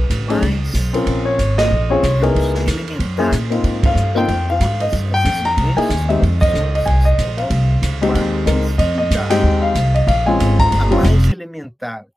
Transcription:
0.00 0.90 B4 medium
0.10 0.41 A1 medium
0.10 kick soft
0.10 hi-hat pedal soft
0.10 ride medium
0.29 0.40 A3 medium
0.29 0.41 C#4 medium
0.29 0.41 D#4 medium
0.29 0.41 G#4 medium
0.29 ride soft
0.42 0.73 C#2 medium
0.42 kick soft
0.42 ride medium
0.74 1.05 B1 medium
0.74 kick soft
0.74 hi-hat pedal medium
0.74 ride medium
0.93 1.36 C4 medium
0.93 1.36 C#4 medium
0.93 1.37 F4 medium
0.93 1.37 A#4 medium
0.93 ride soft
1.06 1.38 A#1 medium
1.06 kick soft
1.06 ride medium
1.25 1.56 C#5 medium
1.39 1.70 G#1 medium
1.39 kick soft
1.39 hi-hat pedal soft
1.39 ride medium
1.58 1.91 D#5 medium
1.58 snare medium
1.58 ride medium
1.71 2.02 A#1 medium
1.90 2.02 C4 medium
1.90 2.02 C#4 medium
1.90 2.02 F4 medium
1.90 2.02 G#4 medium
1.90 2.24 C#5 medium
2.03 2.34 C2 medium
2.03 kick soft
2.03 hi-hat pedal soft
2.03 ride soft
2.22 2.65 B3 medium
2.22 2.65 D#4 medium
2.22 2.65 E4 medium
2.22 2.65 G#4 medium
2.22 3.47 A#4 medium
2.22 ride soft
2.35 2.66 C#2 medium
2.35 kick soft
2.35 ride soft
2.55 snare soft
2.67 2.98 E2 medium
2.67 kick soft
2.67 hi-hat pedal medium
2.67 ride medium
2.88 ride soft
2.99 3.31 F#2 medium
2.99 kick soft
2.99 ride medium
3.18 3.30 A#3 medium
3.18 3.30 C#4 medium
3.18 3.31 E4 medium
3.18 3.31 G#4 medium
3.32 3.63 A#2 medium
3.32 kick soft
3.32 hi-hat pedal medium
3.32 ride soft
3.50 3.93 A#3 medium
3.50 3.94 C4 medium
3.50 3.94 D#4 medium
3.50 3.94 F4 medium
3.50 ride soft
3.64 3.94 G#2 medium
3.64 kick soft
3.64 ride soft
3.83 4.15 F5 medium
3.83 kick medium
3.83 ride medium
3.95 4.27 G2 medium
3.95 hi-hat pedal soft
4.15 4.27 A#3 medium
4.15 4.27 C4 medium
4.15 4.27 D#4 medium
4.15 4.28 F4 medium
4.15 4.47 G5 medium
4.28 4.59 F2 medium
4.28 kick soft
4.28 ride soft
4.50 4.82 F5 medium
4.60 4.92 G#2 medium
4.60 kick soft
4.60 hi-hat pedal soft
4.60 ride medium
4.80 4.93 D#5 medium
4.80 ride soft
4.92 5.24 G2 medium
4.92 kick soft
4.92 ride soft
5.14 5.46 G5 loud
5.25 5.56 F2 medium
5.25 kick soft
5.25 hi-hat pedal soft
5.25 ride medium
5.45 5.78 A#5 medium
5.45 ride soft
5.57 5.76 C2 medium
5.57 kick soft
5.57 ride medium
5.77 5.88 A#3 medium
5.77 5.88 D#4 medium
5.77 5.89 E4 medium
5.77 5.89 G#4 medium
5.77 6.07 G#5 medium
5.77 muted upright bass stroke soft
5.77 ride soft
5.90 6.21 D#2 medium
5.90 kick soft
5.90 hi-hat pedal medium
5.90 ride medium
6.09 6.20 G#3 medium
6.09 6.21 C4 medium
6.09 6.21 D#4 medium
6.09 6.21 G4 medium
6.09 6.21 E5 medium
6.09 ride soft
6.22 6.53 F2 medium
6.22 kick soft
6.22 ride soft
6.41 6.71 D#5 loud
6.41 kick medium
6.41 ride medium
6.54 6.85 C#2 medium
6.54 hi-hat pedal soft
6.75 6.85 D#5 medium
6.75 ride soft
6.86 7.17 C2 medium
6.86 7.04 G#5 medium
6.86 kick soft
6.86 ride medium
7.05 7.39 D#5 medium
7.18 7.50 A#1 medium
7.18 kick soft
7.18 hi-hat pedal soft
7.18 ride medium
7.37 8.43 F5 medium
7.37 ride soft
7.50 7.82 C2 medium
7.50 kick soft
7.50 ride medium
7.82 8.14 C#2 medium
7.82 kick soft
7.82 hi-hat pedal medium
7.82 ride medium
8.02 8.44 G#3 medium
8.02 8.44 C4 medium
8.02 8.45 D#4 medium
8.02 8.45 G4 medium
8.02 ride soft
8.14 8.45 D#2 medium
8.14 kick soft
8.14 ride medium
8.46 8.78 C#2 medium
8.46 8.64 G#3 medium
8.46 8.64 C4 soft
8.46 8.64 D#4 medium
8.46 8.65 A#4 medium
8.46 kick soft
8.46 hi-hat pedal medium
8.46 ride medium
8.78 9.10 F2 medium
8.78 8.97 D#5 medium
8.78 kick soft
8.78 ride medium
8.98 9.28 D#5 medium
9.11 9.42 G2 medium
9.11 kick soft
9.11 hi-hat pedal medium
9.11 ride medium
9.30 9.73 G#3 medium
9.30 9.73 C4 medium
9.30 9.73 D#4 medium
9.30 9.73 G4 medium
9.30 9.61 G5 medium
9.30 snare soft
9.30 ride medium
9.43 9.75 D#2 medium
9.43 kick soft
9.62 9.96 F5 medium
9.75 10.07 C2 medium
9.75 kick soft
9.75 hi-hat pedal medium
9.75 ride medium
9.95 10.07 D#5 medium
9.95 ride soft
10.07 10.39 A#1 medium
10.07 10.26 F5 medium
10.07 kick soft
10.07 ride medium
10.26 10.69 G#3 medium
10.26 10.70 C4 medium
10.26 10.70 C#4 medium
10.26 10.70 F4 medium
10.26 10.60 G#5 medium
10.39 10.71 G#1 medium
10.39 kick soft
10.39 hi-hat pedal soft
10.39 ride medium
10.59 11.01 A#5 loud
10.59 kick medium
10.59 ride soft
10.72 11.03 G1 medium
10.72 kick soft
10.72 ride medium
10.91 11.03 G3 medium
10.91 11.03 C4 medium
10.91 11.03 C#4 medium
10.91 11.03 F4 medium
10.91 ride soft
11.03 11.32 F1 medium
11.03 kick soft
11.03 hi-hat pedal soft
11.03 ride medium
11.24 ride soft

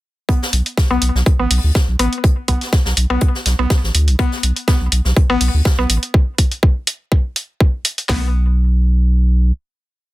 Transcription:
0.29 0.34 B3 medium
0.29 kick loud
0.29 closed hi-hat medium
0.42 snare soft
0.53 0.62 B1 medium
0.53 closed hi-hat medium
0.53 open hi-hat medium
0.66 open hi-hat soft
0.77 kick loud
0.77 snare loud
0.77 closed hi-hat medium
0.91 0.98 B1 medium
0.91 0.95 B3 medium
1.02 1.11 B1 medium
1.02 closed hi-hat medium
1.02 open hi-hat medium
1.15 1.22 B1 medium
1.15 snare soft
1.26 kick loud
1.26 closed hi-hat medium
1.39 1.47 A1 medium
1.39 1.44 B3 medium
1.51 1.59 B1 loud
1.51 open hi-hat medium
1.64 1.71 D2 medium
1.75 kick loud
1.75 snare loud
1.75 closed hi-hat medium
1.88 1.96 B1 medium
1.99 2.08 A1 medium
1.99 2.05 B3 medium
1.99 closed hi-hat medium
1.99 open hi-hat medium
2.13 open hi-hat soft
2.24 kick loud
2.24 closed hi-hat medium
2.48 2.57 B1 medium
2.48 2.54 B3 medium
2.48 kick medium
2.48 closed hi-hat medium
2.48 open hi-hat medium
2.61 snare soft
2.61 open hi-hat soft
2.73 kick loud
2.73 snare loud
2.73 closed hi-hat medium
2.85 2.93 B1 loud
2.85 snare medium
2.97 3.06 B1 medium
2.97 closed hi-hat medium
2.97 open hi-hat medium
3.10 3.18 B1 medium
3.10 3.15 B3 loud
3.21 kick loud
3.21 closed hi-hat medium
3.35 snare soft
3.46 3.54 B1 medium
3.46 snare soft
3.46 closed hi-hat medium
3.46 open hi-hat medium
3.59 3.66 B1 loud
3.59 3.64 B3 medium
3.70 kick loud
3.70 snare loud
3.70 closed hi-hat medium
3.83 3.91 A1 medium
3.83 snare soft
3.94 4.09 D2 loud
3.94 closed hi-hat medium
3.94 open hi-hat medium
4.08 4.15 B1 loud
4.08 open hi-hat soft
4.19 4.25 B3 loud
4.19 kick loud
4.19 closed hi-hat medium
4.32 snare soft
4.43 4.52 B1 medium
4.43 closed hi-hat medium
4.43 open hi-hat medium
4.56 open hi-hat soft
4.68 4.73 B3 medium
4.68 kick loud
4.68 snare loud
4.68 closed hi-hat medium
4.81 4.88 B1 medium
4.92 5.01 B1 medium
4.92 closed hi-hat medium
4.92 open hi-hat medium
5.05 5.13 B1 medium
5.05 snare soft
5.16 kick loud
5.16 closed hi-hat medium
5.30 5.37 A1 medium
5.30 5.34 B3 loud
5.41 5.49 B1 loud
5.41 open hi-hat medium
5.54 5.61 D2 medium
5.65 kick loud
5.65 snare loud
5.65 closed hi-hat medium
5.78 5.86 B1 loud
5.78 5.83 B3 medium
5.90 5.98 A1 medium
5.90 closed hi-hat medium
5.90 open hi-hat medium
6.03 open hi-hat soft
6.14 kick loud
6.38 kick medium
6.38 open hi-hat medium
6.51 open hi-hat soft
6.63 kick loud
6.87 open hi-hat medium
7.12 kick loud
7.36 open hi-hat medium
7.60 kick loud
7.85 open hi-hat medium
7.98 open hi-hat soft
8.09 9.52 B1 loud
8.09 8.32 B3 medium
8.09 kick loud
8.09 snare loud
8.09 open hi-hat medium

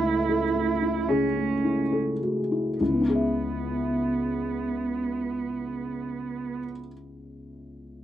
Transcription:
0.00 2.76 C#2 soft
0.00 0.17 A3 soft
0.00 1.10 E4 medium
0.00 0.44 E4 soft
0.00 0.27 A4 medium
0.29 0.71 A4 soft
0.56 0.98 A3 soft
0.82 1.25 E4 soft
1.09 1.53 C#3 soft
1.09 1.93 C#4 soft
1.09 2.18 G#4 soft
1.36 1.81 A3 soft
1.64 2.10 E4 soft
1.92 2.39 A4 soft
2.22 2.68 A3 soft
2.22 2.76 F#4 soft
2.51 2.79 E4 soft
2.80 6.58 C#2 soft
2.80 6.57 B3 soft
2.80 3.00 E4 soft
2.87 6.64 C#3 soft
2.94 6.71 B3 soft
3.01 6.78 E4 soft
3.08 6.85 G#4 soft
3.15 6.92 E5 soft

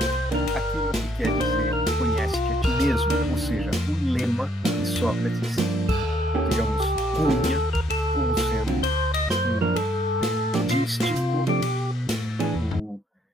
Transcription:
0.00 0.45 C2 medium
0.00 0.29 C5 medium
0.00 snare medium
0.00 hi-hat pedal medium
0.00 ride medium
0.31 0.45 D#3 medium
0.31 0.46 A#3 medium
0.31 0.46 D4 medium
0.31 0.91 A#4 medium
0.31 ride soft
0.46 0.92 G1 medium
0.46 ride medium
0.93 1.38 A1 medium
0.93 snare medium
0.93 hi-hat pedal medium
0.93 ride medium
1.24 1.83 D#3 medium
1.24 1.84 A#3 medium
1.24 1.84 D4 medium
1.24 1.40 G4 medium
1.24 ride soft
1.40 1.85 A#1 medium
1.40 1.72 C5 loud
1.40 ride medium
1.73 1.88 A#4 medium
1.86 2.32 D#2 medium
1.86 2.18 A4 loud
1.86 snare medium
1.86 hi-hat pedal medium
1.86 ride medium
2.18 2.34 G4 medium
2.18 ride soft
2.33 2.78 C2 medium
2.33 2.62 F4 medium
2.33 ride medium
2.64 3.22 A#4 loud
2.64 kick medium
2.64 crash medium
2.79 3.25 D2 medium
2.79 hi-hat pedal medium
3.10 3.69 D#3 medium
3.10 3.69 A#3 medium
3.10 3.70 D4 medium
3.10 ride medium
3.26 3.41 D#2 medium
3.42 3.57 C2 medium
3.58 3.72 A#1 medium
3.73 4.18 F2 medium
3.73 snare medium
3.73 hi-hat pedal medium
3.73 ride medium
4.18 4.63 G2 medium
4.18 ride medium
4.64 4.80 A2 medium
4.64 5.36 F3 medium
4.64 5.36 A#3 medium
4.64 5.37 D4 medium
4.64 snare medium
4.64 hi-hat pedal medium
4.64 ride medium
4.80 4.96 G2 medium
4.95 5.10 F2 medium
4.95 ride medium
5.11 5.56 A#2 medium
5.42 snare medium
5.57 6.03 G2 medium
5.57 5.85 F3 medium
5.57 5.86 A#3 medium
5.57 5.86 D4 medium
5.57 snare medium
5.57 hi-hat pedal medium
5.57 ride medium
5.89 6.84 A4 medium
5.89 kick medium
5.89 crash medium
6.03 6.49 D#2 medium
6.34 6.49 D#3 medium
6.34 6.49 A#3 medium
6.34 6.49 C#4 medium
6.34 6.50 G4 medium
6.50 6.96 C#2 medium
6.50 snare medium
6.50 hi-hat pedal medium
6.50 ride medium
6.80 7.29 G4 medium
6.80 ride soft
6.97 7.42 A#1 medium
6.97 ride medium
7.13 snare soft
7.25 7.42 D#3 medium
7.25 7.43 A#3 medium
7.25 7.70 A4 loud
7.29 7.43 C#4 medium
7.29 7.43 G4 medium
7.29 snare soft
7.43 7.89 D#2 medium
7.43 snare medium
7.43 hi-hat pedal medium
7.43 ride medium
7.73 7.81 A#4 medium
7.73 kick medium
7.73 ride soft
7.90 8.35 D2 medium
7.90 8.63 A4 medium
7.90 ride medium
8.36 8.82 C2 medium
8.36 snare medium
8.36 hi-hat pedal medium
8.36 ride medium
8.67 8.81 D3 medium
8.67 8.82 F#3 medium
8.67 8.82 C4 medium
8.67 8.82 F4 medium
8.67 ride soft
8.82 9.28 D2 medium
8.82 9.12 C5 loud
8.82 ride medium
9.14 9.29 D#5 loud
9.14 ride medium
9.29 9.74 F#2 medium
9.29 9.59 C5 loud
9.29 snare medium
9.29 hi-hat pedal medium
9.61 9.75 F3 medium
9.61 9.75 A#3 medium
9.61 9.76 D4 medium
9.61 9.77 A#4 medium
9.76 10.21 G2 medium
9.76 10.55 A4 medium
9.76 ride medium
10.21 10.67 A2 medium
10.21 snare medium
10.21 hi-hat pedal medium
10.21 ride medium
10.54 10.68 F3 medium
10.54 10.68 A#3 medium
10.54 10.68 D4 medium
10.54 10.61 G4 medium
10.54 snare soft
10.54 ride medium
10.69 11.14 A#2 medium
10.69 10.84 F4 medium
10.69 snare soft
10.69 ride medium
11.00 11.45 F4 medium
11.00 snare medium
11.00 ride medium
11.15 11.60 C3 medium
11.15 hi-hat pedal medium
11.47 11.61 F3 medium
11.47 11.61 A3 medium
11.47 11.61 D4 medium
11.47 11.91 G4 medium
11.47 ride soft
11.62 12.07 B2 medium
11.62 ride medium
12.09 12.54 A2 medium
12.09 snare medium
12.09 hi-hat pedal medium
12.09 ride medium
12.39 12.53 E3 medium
12.39 12.54 B3 medium
12.39 12.54 D4 medium
12.39 12.54 G#4 medium
12.39 ride medium
12.55 12.80 E2 medium
12.71 floor tom medium

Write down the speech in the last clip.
aquilo que quer dizer conhece-te a ti mesmo, ou seja, o lema que Sócrates, digamos, cunha como sendo o dístico, o